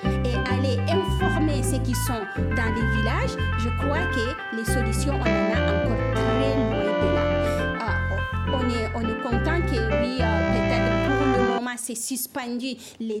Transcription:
<<
  \new Staff \with { instrumentName = "Clean electric guitar" } { \time 4/4 \key c \major \tempo 4 = 104 d''8 c''16 d''8 g'16 b'8 c''16 g'16 r8. b'16 a'16 g'16 | r16 c''16 b'16 c''16 c''16 a'8 c''16 a'16 a'16 a'16 c''16 c''16 a'16 g'8 | g'16 a'8 g'16 a'8 g'8 r16 a'16 g'16 a'16 r8 g'16 b'16~ | b'16 a'16 g'16 a'16 c''16 a'16 c''8 c''16 a'16 b'16 a'16 a'16 r16 a'16 a'16 |
g'16 a'8 g'16 a'8 g'8 r16 a'16 g'16 a'16 g'16 a'16 g'16 b'16 | }
  \new Staff \with { instrumentName = "Nylon-string guitar" } { \time 4/4 \key c \major <g c' d' g'>16 r16 <g c' d' g'>16 <c' d' g'>16 r8 <g d' g'>16 r16 <g c' e' g'>16 r16 <g c' g'>16 <c' e' g'>16 r4 | <f c' d' a'>16 r16 <f c' d' a'>16 <c' a'>16 r8 <f c' d' a'>16 r8. <f c' a'>16 <c' d' a'>16 r4 | <g c' g'>16 r16 <g c' d' g'>16 <c' d' g'>16 <g c' d' g'>16 r8. <c' e' g'>16 r16 <c' e' g'>16 <e' g'>16 r8 <c' e' g'>16 r16 | <c' d' a'>16 r16 <f c' d' a'>16 <c' d' a'>16 <f c' d' a'>16 r4 r16 <f c' d' a'>16 <c' a'>16 r8 <f c' d' a'>16 r16 |
<g c' d' g'>16 r16 <g c' d' g'>16 <c' d' g'>16 <g c' d' g'>16 r8. <g c' e' g'>16 r16 <g c' e' g'>16 <c' e' g'>16 r8 <g c' e' g'>16 r16 | }
  \new Staff \with { instrumentName = "Tenor saxophone" } { \time 4/4 \key c \major r1 | r1 | r4 e'8 d'8 c'8 a4 d'8~ | d'4. r2 r8 |
r4 d'8 e'4. g'8 g'8 | }
  \new Staff \with { instrumentName = "Trombone" } { \clef bass \time 4/4 \key c \major r1 | r1 | r4 g8 f8 e8 c4 f8~ | f4. r2 r8 |
r4 g8 g4. c'8 b8 | }
  \new Staff \with { instrumentName = "Fingered electric bass" } { \clef bass \time 4/4 \key c \major c,8. g,4 c,16 a,,2 | f,,8. c,4 f,,2 r16 | c,4. e,8 a,,16 a,,4.~ a,,16 | f,,4. f,,8. f,,4.~ f,,16 |
c,4. e,8 a,,16 a,,4.~ a,,16 | }
>>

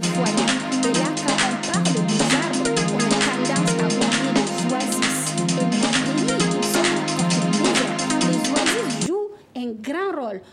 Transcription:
<<
  \new Staff \with { instrumentName = "Synth pluck" } { \time 4/4 \key f \minor \tempo 4 = 132 r4. r16 ees'16 ees'16 r4. r16 | r4. r16 bes'16 aes'16 r16 aes'16 r4 r16 | bes'16 bes'16 r2. r8 | r4. r16 bes'16 aes'16 r8 f'16 f'16 r8. |
r4. r16 ees'16 ees'16 r4. r16 | }
  \new Staff \with { instrumentName = "String section" } { \time 4/4 \key f \minor <aes c' ees' f'>1 | <aes c' ees' f'>1~ | <aes c' ees' f'>1 | <aes c' ees' f'>1~ |
<aes c' ees' f'>1 | }
  \new Staff \with { instrumentName = "Ambient pad" } { \time 4/4 \key f \minor << { f'1~ | f'1~ | f'1 | aes'1~ |
aes'1 | } \\ { <ees aes c'>1~ | <ees aes c'>1~ | <ees aes c'>1~ | <ees aes c'>1~ |
<ees aes c'>1 | } >> }
  \new Staff \with { instrumentName = "Analog synth lead" } { \clef bass \time 4/4 \key f \minor f16 f16 aes16 bes16 c'16 r16 c'8 f16 r4. f16 | f16 f16 aes16 bes16 c'16 r16 c'8 f16 r4. f16 | f16 f16 aes16 bes16 c'16 r16 c'8 f16 r4. f16 | f16 f16 aes16 bes16 c'16 r16 c'8 f16 r4. f16 |
f16 f16 aes16 bes16 c'16 r16 c'8 f16 r4. f16 | }
  \new DrumStaff \with { instrumentName = "Drums" } \drummode { \time 4/4 hh16 hh16 hh16 <hh sn>16 <hc hh>16 hh16 hh16 hh16 hh16 hh16 hh16 <hh sn>16 <hc hh>16 hh16 hh16 hh16 | hh16 hh16 hho16 <hh sn>16 <hc hh>16 hh16 hh16 hh16 hh16 hh16 hh16 <hh sn>16 <hc hh>16 hh16 hh16 hh16 | hh16 hh16 hh16 <hh sn>16 <hc hh>16 hh16 <hh sn>16 hh16 hh16 hh16 hh16 hh16 <hc hh>16 hh16 hh16 hh16 | hh16 hh16 hho16 <hh sn>16 <hc hh>16 hh16 hh16 hh16 hh16 hh16 hh16 <hh sn>16 <hc hh>16 hh16 hh16 hh16 |
hh16 hh16 hh16 <hh sn>16 <hc hh>16 hh16 hh16 hh16 hh16 hh16 hh16 <hh sn>16 <hc hh>16 hh16 hh16 hh16 | }
>>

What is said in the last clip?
foyers. Et là, quand on parle des arbres, on a tendance à oublier les oasis. Et nos pays, ils sont à la porte du désert. Les oasis jouent un grand rôle.